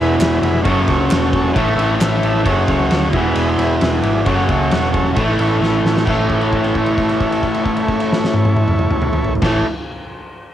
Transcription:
Already playing: picked electric bass E1, overdriven electric guitar E2 B2 E3, transistor combo organ E4
0.00 transistor combo organ G#4 B4
0.19 picked electric bass E1, transistor combo organ E4 G#4 B4, snare, clap, ride
0.42 picked electric bass F1, transistor combo organ E4 G#4 B4, ride
0.63 picked electric bass F#1, overdriven electric guitar F#2 C#3, transistor combo organ F#4 A4 C#5, kick, ride
0.68 overdriven electric guitar F#3
0.87 picked electric bass C#2, transistor combo organ F#4 A4 C#5, kick, ride
1.10 picked electric bass E1, transistor combo organ F#4 A4 C#5, snare, clap, ride
1.33 transistor combo organ F#4 A4 C#5, kick, ride
1.53 picked electric bass A1, overdriven electric guitar A2 E3, transistor combo organ E4 A4, kick, ride
1.58 overdriven electric guitar A3, transistor combo organ C#5
1.76 picked electric bass A1, transistor combo organ E4 A4 C#5, ride
2.00 picked electric bass A1, transistor combo organ E4 A4 E5, snare, clap, ride
2.23 picked electric bass A1, transistor combo organ E4 A4 E5, ride
2.44 picked electric bass F#1, overdriven electric guitar F#2 C#3, transistor combo organ F#4 A4 C#5, kick, ride
2.49 overdriven electric guitar F#3
2.68 picked electric bass C#2, transistor combo organ F#4 A4 C#5, kick, ride
2.89 picked electric bass D2, transistor combo organ F#4 A4 C#5, snare, ride
3.12 picked electric bass E1, overdriven electric guitar E2 B2, transistor combo organ E4 G#4 B4, kick, ride
3.17 overdriven electric guitar E3
3.35 picked electric bass E1, ride
3.57 picked electric bass E1, transistor combo organ E4 G#4 B4, ride
3.80 picked electric bass E1, transistor combo organ E4 G#4 B4, snare, ride
4.02 picked electric bass G#1, transistor combo organ E4 G#4 D5, ride
4.25 picked electric bass F#1, overdriven electric guitar F#2 C#3, transistor combo organ F#4 A4 C#5, kick, ride
4.29 overdriven electric guitar F#3
4.49 picked electric bass C#2, transistor combo organ F#4 A4 C#5, kick, ride
4.70 picked electric bass E1, transistor combo organ F#4 A4 C#5, snare, ride
4.91 transistor combo organ F#4 A4 C#5, kick, ride
5.14 picked electric bass A1, overdriven electric guitar A2, transistor combo organ E4 A4 C#5, kick, ride
5.18 overdriven electric guitar E3 A3
5.39 picked electric bass A1, transistor combo organ E4 A4 C#5, ride
5.60 picked electric bass A1, transistor combo organ E4 A4 C#5, snare
5.84 picked electric bass A1, transistor combo organ E4 A4 C#5, snare
5.97 snare
6.06 picked electric bass A1, overdriven electric guitar A2 E3, transistor combo organ E4 A4, kick, crash
6.10 overdriven electric guitar A3, transistor combo organ C#5
6.29 kick, crash
6.41 crash
6.53 kick, crash
6.64 crash
6.75 kick, crash
6.86 crash
6.98 kick, crash
7.09 crash
7.20 kick, crash
7.32 crash
7.43 kick, crash
7.54 crash
7.65 kick, crash
7.77 crash
7.88 kick, crash
8.00 crash
8.13 snare
8.24 snare
8.34 high tom
8.45 high tom
8.57 high tom
8.68 mid tom
8.79 mid tom
8.91 mid tom
9.02 mid tom
9.13 mid tom
9.24 floor tom
9.35 floor tom
9.42 picked electric bass A1, overdriven electric guitar A2 E3 A3, transistor combo organ E4 A4 C#5, kick, snare, crash

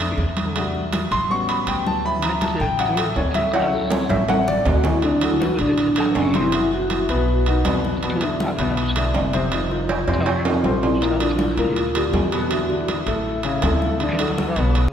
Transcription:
Already playing: upright bass F2
0.00 grand piano A3 C4 D4, high conga
0.18 upright bass E2, high conga
0.37 high conga, high timbale
0.55 grand piano G3 A3 D4 F#4, high conga, high timbale
0.75 high conga
0.93 high conga, high timbale
1.11 upright bass A1, grand piano C6, high conga, high timbale
1.30 grand piano G3 B3 C#4 F#4 C#6, high conga
1.49 grand piano B5, high conga, high timbale
1.67 upright bass D2, grand piano G5, high conga, high timbale
1.87 grand piano A5, high conga
2.05 grand piano F#3 C#4 E4 B5, high conga
2.22 grand piano A#5, high conga, high timbale
2.41 grand piano A5, high conga, high timbale
2.60 upright bass A1, grand piano G5, high conga
2.79 grand piano F#3 C#4 E4 F#5, high conga, high timbale
2.97 grand piano A4, high conga, high timbale
3.16 upright bass D2, grand piano C#5, high conga, low timbale
3.34 grand piano E5, high conga, high timbale
3.54 grand piano F#3 C#4 E4 F#5, high conga, high timbale
3.73 grand piano A4, high conga
3.90 grand piano C#5, high conga, low timbale
4.09 upright bass A1, grand piano E5, high conga, high timbale
4.28 grand piano F#5, high conga, low timbale
4.48 grand piano D5, low conga
4.65 upright bass D2, vibraphone F#4, low conga, low timbale
4.84 vibraphone E4, low conga, low timbale
5.02 grand piano D3 D4 D5, vibraphone D4, high conga, high timbale
5.21 grand piano F#3 F#4 A4, vibraphone E4, high conga, high timbale
5.40 vibraphone F#4, high conga, low timbale
5.58 upright bass A1, grand piano D3 D4 D5, vibraphone D4, high conga, high timbale
5.78 high conga, high timbale
5.96 grand piano F#3 F#4 A4, high conga, high timbale
6.15 upright bass F#1, vibraphone C#4, high conga, low timbale
6.33 grand piano C3 C4 C5, vibraphone E4, high conga, high timbale
6.52 grand piano E3 E4 F#4, high conga, high timbale
6.72 grand piano E3 E4 F#4, vibraphone F#4, high conga
6.90 high conga, high timbale, low timbale
7.09 upright bass B1, grand piano B2 B3 B4, high conga, high timbale
7.28 high conga
7.46 grand piano D#3 D#4 F#4, high conga, high timbale
7.65 upright bass E2, grand piano B2 B3 B4, high conga, high timbale, low timbale
7.85 high conga
8.03 grand piano B2 B3 B4, high conga, high timbale
8.21 grand piano D3 D4 E4, high conga, high timbale
8.40 high conga, low timbale
8.58 upright bass B1, grand piano B2 B3 B4, high conga, high timbale
8.77 high conga, high timbale
8.96 grand piano D3 D4 E4, high conga, high timbale
9.14 upright bass F1, high conga, low timbale
9.33 grand piano C3 C4 C5, high conga, high timbale
9.52 grand piano D#3 D#4 F4, high conga, high timbale
9.71 grand piano D#3 D#4 F4, high conga
9.89 high conga, high timbale
10.07 upright bass F2, grand piano C3 C4 C5, high conga, high timbale
10.26 high conga, high timbale
10.45 grand piano D#3 D#4 F4, high conga, low timbale
10.64 upright bass A#1, grand piano C3 C4 C5, vibraphone F4, high conga, low timbale
10.83 vibraphone E4, low timbale
11.02 grand piano A#2 A#3 A#4, high conga, high timbale
11.20 grand piano D3 D4 F4, vibraphone D4, high conga, high timbale
11.39 vibraphone E4, high conga, low timbale
11.57 upright bass D2, grand piano A#2 A#3 A#4, high conga, high timbale
11.76 vibraphone F4, high conga, high timbale
11.95 grand piano D3 D4 F4, vibraphone G4, high conga, high timbale
12.13 upright bass E2, high conga, low timbale
12.32 grand piano B2 B3 B4, vibraphone F#4, high timbale
12.51 grand piano D3 D4 E4, high conga, high timbale
12.70 grand piano D3 D4 E4, high conga
12.88 high conga, high timbale, low timbale
13.06 upright bass A1, grand piano A2 A3 A4, high conga, high timbale
13.26 high conga
13.43 grand piano C#3 C#4 E4, high conga, high timbale
13.62 upright bass D2, grand piano A2 A3 A4, high conga, high timbale, low timbale
13.82 high conga
14.00 grand piano D3 D4 D5, high conga, high timbale
14.19 grand piano F#3 F#4 A4, high conga, high timbale
14.38 high conga, low timbale
14.56 upright bass B1, grand piano B2 B3 B4, high conga, high timbale
14.75 high conga, high timbale

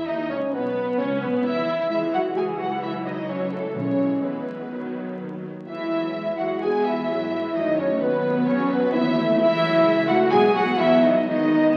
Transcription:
0.06 double bass section D#2, cello section D#3, viola section D#4, french horn section D#4, clarinet D#4, violin section D#5, flute D#5
0.29 double bass section C#2, cello section C#3, french horn section C#4, viola section C#4, clarinet C#4, violin section C#5, flute D#5
0.34 flute C#5
0.52 double bass section B1, cello section B2, viola section B3, french horn section B3, clarinet B3, violin section B4, flute B4
0.98 double bass section C#2, cello section C#3, french horn section C#4, viola section C#4, clarinet C#4, violin section C#5, flute C#5
1.21 double bass section B1, cello section B2, french horn section B3, viola section B3, clarinet B3, violin section B4, flute B4
1.45 double bass section E2, cello section E3, french horn section E4, viola section E4, clarinet E4, violin section E5, flute E5
1.91 double bass section C#2, cello section E3, viola section E3 G#3, french horn section E4, clarinet E4, violin section E5, flute E5
2.13 cello section F#3, clarinet F#4, french horn section F#4, violin section F#5, flute F#5
2.36 viola section E3, cello section G#3, clarinet G#4, french horn section G#4, violin section G#5, flute G#5
2.59 cello section F#3, clarinet F#4, french horn section F#4, violin section F#5, flute F#5
2.82 cello section E3, viola section F#3, french horn section E4, clarinet E4, flute E5, violin section E5
3.05 cello section D#3, french horn section D#4, clarinet D#4, flute D#5, violin section D#5
3.28 cello section C#3, viola section E3, clarinet C#4, french horn section C#4, violin section C#5, flute C#5
3.52 cello section A2, clarinet A3, french horn section A3, violin section A4, flute A4
3.76 double bass section B1, timpani B2, cello section C#3, viola section E3 G#3, french horn section C#4, clarinet C#4, flute C#5, violin section C#5
4.24 cello section B2, french horn section B3, clarinet B3, flute B4, violin section B4
4.71 double bass section B1, viola section D#3 F#3
5.20 double bass section D#2
5.68 double bass section E2, cello section E3, viola section E3 G#3, french horn section E4, clarinet E4, violin section E5, flute E5
5.92 viola section F#3
6.16 viola section G#3
6.38 cello section F#3, viola section G#3, clarinet F#4, french horn section F#4, violin section F#5, flute F#5
6.62 cello section G#3, viola section B3, clarinet G#4, french horn section G#4, violin section G#5, flute G#5
6.86 cello section E3, clarinet E4, french horn section E4, violin section E5, flute E5
7.09 double bass section G#2, viola section F#3 G#3
7.33 viola section E3
7.55 double bass section F#2, cello section D#3, viola section F#3 A3, french horn section D#4, clarinet D#4, violin section D#5, flute D#5
7.78 cello section C#3, clarinet C#4, french horn section C#4, violin section C#5, flute C#5
8.00 double bass section D#2, cello section B2, viola section F#3 B3, french horn section B3, clarinet B3, violin section B4, flute B4
8.46 double bass section E2, cello section C#3, clarinet C#4, french horn section C#4, violin section C#5, flute C#5
8.69 cello section B2, clarinet B3, french horn section B3, violin section B4, flute B4
8.92 double bass section D#2, cello section E3, viola section B3, clarinet E4, french horn section E4, violin section E5, flute E5
9.16 viola section A3
9.38 double bass section C#2, cello section E3, viola section E3 G#3, french horn section E4, clarinet E4, flute E5, violin section E5
9.62 viola section F#3
9.85 viola section G#3
10.08 cello section F#3, viola section A3, french horn section F#4, clarinet F#4, violin section F#5, flute F#5
10.31 double bass section B1, timpani B2, viola section E3 B3, cello section G#3, clarinet G#4, french horn section G#4, violin section G#5, flute G#5
10.54 cello section F#3, french horn section F#4, clarinet F#4, violin section F#5, flute F#5
10.78 double bass section B1, cello section E3, viola section F#3 B3, french horn section E4, clarinet E4, violin section E5, flute E5
11.03 cello section D#3, french horn section D#4, clarinet D#4, violin section D#5, flute D#5
11.27 double bass section E2, cello section D#3, viola section G#3 B3, french horn section D#4, clarinet D#4, violin section D#5, flute D#5

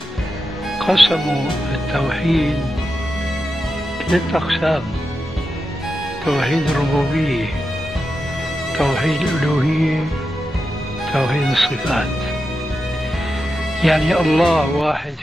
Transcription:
Already playing: string section F#2 F#3 A#3 G#4, clean electric guitar F#3 C#4 F#4 A#4
0.17 fingered electric bass G#1, clean electric guitar G#2 G#4, steel-string acoustic guitar F#3, string section G#3 D#4 F#4 B4, violin section G#5, kick, crash
0.39 steel-string acoustic guitar D#4
0.60 steel-string acoustic guitar B3, clean electric guitar D#4, violin G#5, ride
0.83 steel-string acoustic guitar D#4
1.04 steel-string acoustic guitar G#4, clean electric guitar G#4, violin F#5, ride
1.26 steel-string acoustic guitar B3
1.47 fingered electric bass B1, steel-string acoustic guitar F#3, clean electric guitar F#3, violin D#5, snare, ride
1.69 steel-string acoustic guitar D#4
1.90 steel-string acoustic guitar B3, clean electric guitar D#4, ride
2.12 steel-string acoustic guitar D#4
2.34 fingered electric bass B1, clean electric guitar B3, steel-string acoustic guitar G#4, violin D#5, kick, ride
2.56 steel-string acoustic guitar B3
2.76 fingered electric bass C#2, string section C#3 B3 E4, clean electric guitar C#3 G#4, steel-string acoustic guitar E3, violin E5, violin section C#6, kick, ride
2.99 steel-string acoustic guitar C#4
3.20 steel-string acoustic guitar B3, clean electric guitar C#4, ride
3.42 steel-string acoustic guitar C#4
3.63 steel-string acoustic guitar G#4, clean electric guitar G#4, violin section B5, kick, snare, ride
3.86 steel-string acoustic guitar B3
4.06 fingered electric bass E2, clean electric guitar E3, steel-string acoustic guitar E3, snare, ride
4.29 steel-string acoustic guitar C#4
4.50 steel-string acoustic guitar B3, clean electric guitar C#4, ride
4.72 steel-string acoustic guitar C#4
4.92 fingered electric bass E1, clean electric guitar B3, steel-string acoustic guitar G#4, violin section C#6, kick, ride
5.15 steel-string acoustic guitar B3
5.36 fingered electric bass F#1, clean electric guitar F#2 F#4, steel-string acoustic guitar E3, string section F#3 C#4 A#4, violin section A#5, kick, ride
5.58 steel-string acoustic guitar C#4
5.79 steel-string acoustic guitar A#3, clean electric guitar E4, violin G#5, ride
6.02 steel-string acoustic guitar C#4
6.23 clean electric guitar F#4, steel-string acoustic guitar F#4, violin F#5, ride
6.45 steel-string acoustic guitar A#3
6.65 fingered electric bass A#1, steel-string acoustic guitar E3, clean electric guitar E3, violin D#5, snare, ride
6.88 steel-string acoustic guitar C#4
7.09 steel-string acoustic guitar A#3, clean electric guitar E4, ride
7.31 steel-string acoustic guitar C#4
7.51 fingered electric bass F#1, clean electric guitar A#3, steel-string acoustic guitar F#4, violin D#5, violin section D#6, kick, ride
7.74 steel-string acoustic guitar A#3
7.95 fingered electric bass E1, steel-string acoustic guitar E3, string section E3 B3 B4, clean electric guitar E3 B4, violin E5, violin section C#6, kick, ride
8.17 steel-string acoustic guitar C#4
8.38 steel-string acoustic guitar B3, clean electric guitar G#4, ride
8.60 steel-string acoustic guitar C#4
8.82 steel-string acoustic guitar G#4, clean electric guitar B4, kick, snare, ride
9.04 steel-string acoustic guitar B3
9.24 fingered electric bass G#1, steel-string acoustic guitar E3, clean electric guitar G#3, snare, ride
9.47 steel-string acoustic guitar C#4
9.68 steel-string acoustic guitar B3, clean electric guitar G#4, ride
9.90 steel-string acoustic guitar C#4
10.05 violin section C#6
10.11 fingered electric bass F#1, clean electric guitar C#4, steel-string acoustic guitar G#4, violin section B5, kick
10.33 steel-string acoustic guitar B3
10.54 fingered electric bass G#1, clean electric guitar G#2 G#4, steel-string acoustic guitar F#3, string section G#3 F#4, violin section D#6, kick, ride
10.76 steel-string acoustic guitar D#4
10.97 steel-string acoustic guitar B3, clean electric guitar D#4, violin G#5, ride
11.19 steel-string acoustic guitar D#4
11.40 steel-string acoustic guitar F#4, clean electric guitar G#4, violin F#5, ride
11.61 steel-string acoustic guitar B3
11.78 violin E5
11.83 fingered electric bass B1, steel-string acoustic guitar F#3, clean electric guitar F#3, violin D#5, snare, ride
12.05 steel-string acoustic guitar D#4
12.26 steel-string acoustic guitar B3, clean electric guitar D#4, ride
12.48 steel-string acoustic guitar D#4
12.69 fingered electric bass B1, clean electric guitar B3, steel-string acoustic guitar F#4, violin D#5, kick, ride
12.91 steel-string acoustic guitar B3
13.12 fingered electric bass C#2, clean electric guitar C#3 G#4, string section C#3 B3 E4, steel-string acoustic guitar E3, violin E5, violin section C#6, kick, ride
13.35 steel-string acoustic guitar C#4
13.56 steel-string acoustic guitar B3, clean electric guitar C#4, ride
13.78 steel-string acoustic guitar C#4
13.99 steel-string acoustic guitar G#4, clean electric guitar G#4, kick, snare, ride
14.21 steel-string acoustic guitar B3
14.43 fingered electric bass E2, clean electric guitar E3, steel-string acoustic guitar E3, snare, ride
14.64 steel-string acoustic guitar C#4

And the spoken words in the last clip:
قسموا التوحيد ثلاثة أقسام توحيد الربوبية توحيد الألوهية توحيد الصفات. يعني الله واحد